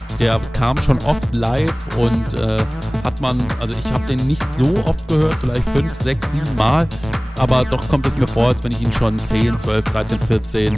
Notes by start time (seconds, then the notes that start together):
0.09 A1 A2, open hi-hat, shaker
0.21 A1 A3, closed hi-hat, mid tom, shaker
0.32 kick, closed hi-hat, shaker
0.44 A1 A2, closed hi-hat
0.55 A1 A2, open hi-hat, shaker
0.67 A1, closed hi-hat, shaker
0.77 D3, kick, clap, closed hi-hat, shaker
0.89 A1 E3, closed hi-hat, mid tom
1.00 A1 A2, open hi-hat, shaker
1.12 A1 A3, closed hi-hat, shaker
1.23 A2, kick, closed hi-hat, shaker
1.35 A1, closed hi-hat, shaker
1.46 A1 A2, open hi-hat, shaker
1.58 A1 A2, closed hi-hat, mid tom, shaker
1.68 kick, clap, closed hi-hat, shaker
1.80 A1, closed hi-hat
1.91 A1 A2, clap, open hi-hat, shaker
2.03 A1 A3, closed hi-hat, shaker
2.14 kick, closed hi-hat, shaker
2.26 A1 A2, closed hi-hat, mid tom, shaker
2.37 A1 A2, kick, open hi-hat, shaker
2.49 A1, closed hi-hat, shaker
2.59 D3, kick, clap, closed hi-hat, shaker
2.71 A1 E3, closed hi-hat, shaker
2.82 A1 A2, open hi-hat, shaker
2.94 A1 A3, mid tom, open hi-hat, shaker
3.05 A2, kick, closed hi-hat, shaker
3.17 A1, closed hi-hat
3.27 A1 A2, open hi-hat, shaker
3.39 A1 A2, closed hi-hat, mid tom, shaker
3.50 kick, clap, closed hi-hat, shaker
3.62 A1, closed hi-hat
3.73 A1 A2, open hi-hat, shaker
3.85 A1 A3, closed hi-hat, shaker
3.96 kick, closed hi-hat, shaker
4.08 A1 A2, closed hi-hat, mid tom
4.18 A1 A2, open hi-hat, shaker
4.30 A1, closed hi-hat, shaker
4.41 D3, kick, clap, closed hi-hat, shaker
4.53 A1 E3, closed hi-hat
4.64 A1 A2, open hi-hat, shaker
4.76 A1 A3, closed hi-hat, mid tom, shaker
4.87 A2, kick, closed hi-hat, shaker
4.99 A1, closed hi-hat
5.09 A1 A2, open hi-hat, shaker
5.21 A1 A2, closed hi-hat, shaker
5.32 kick, clap, closed hi-hat, shaker
5.44 A1, closed hi-hat, mid tom
5.55 A1 A2, open hi-hat, shaker
5.67 A1 A3, closed hi-hat, shaker
5.77 kick, closed hi-hat, shaker
5.89 A1 A2, closed hi-hat
6.00 A1 A2, kick, open hi-hat, shaker
6.12 A1, closed hi-hat, mid tom, shaker
6.23 D3, kick, clap, closed hi-hat, shaker
6.35 A1 E3, closed hi-hat
6.46 A1 A2, open hi-hat, shaker
6.58 A1 A3, open hi-hat, shaker
6.68 A2, kick, closed hi-hat, shaker
6.80 A1, closed hi-hat, mid tom
6.91 A1 A2, open hi-hat, shaker
7.03 A1 A2, closed hi-hat, shaker
7.14 kick, clap, closed hi-hat, shaker
7.26 A1, closed hi-hat
7.36 A1 A2, open hi-hat, shaker
7.49 A1 A3, closed hi-hat, mid tom, shaker
7.59 kick, closed hi-hat, shaker
7.71 A1 A2, closed hi-hat
7.82 A1 A2, open hi-hat, shaker
7.94 A1, closed hi-hat, shaker
8.05 D3, kick, clap, closed hi-hat, shaker
8.17 A1 E3, closed hi-hat, mid tom
8.27 A1 A2, open hi-hat, shaker
8.39 A1 A3, closed hi-hat, shaker
8.50 A2, kick, closed hi-hat, shaker
8.62 A1, closed hi-hat
8.73 A1 A2, open hi-hat, shaker
8.85 A1 A2, closed hi-hat, mid tom, shaker
8.96 kick, clap, closed hi-hat, shaker
9.08 A1, closed hi-hat
9.18 A1 A2, open hi-hat, shaker
9.30 A1 A3, closed hi-hat, shaker
9.41 kick, closed hi-hat, shaker
9.53 A1 A2, closed hi-hat, mid tom, shaker
9.64 A1 A2, kick, open hi-hat, shaker
9.76 A1, closed hi-hat, shaker
9.87 A2, kick, clap, closed hi-hat, shaker
9.98 A1 A2, closed hi-hat
10.09 A1 A3, open hi-hat, shaker
10.21 A1 A2, mid tom, open hi-hat, shaker
10.32 A2, kick, closed hi-hat, shaker
10.44 A1, closed hi-hat
10.55 A1 A2, open hi-hat, shaker
10.67 A1 A2, closed hi-hat, mid tom, shaker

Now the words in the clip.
der kam schon oft live und äh, hat man, also ich habe den nicht so oft gehört, vielleicht fünf, sechs, sieben Mal, aber doch kommt es mir vor, als wenn ich ihn schon 10, 12, 13, 14,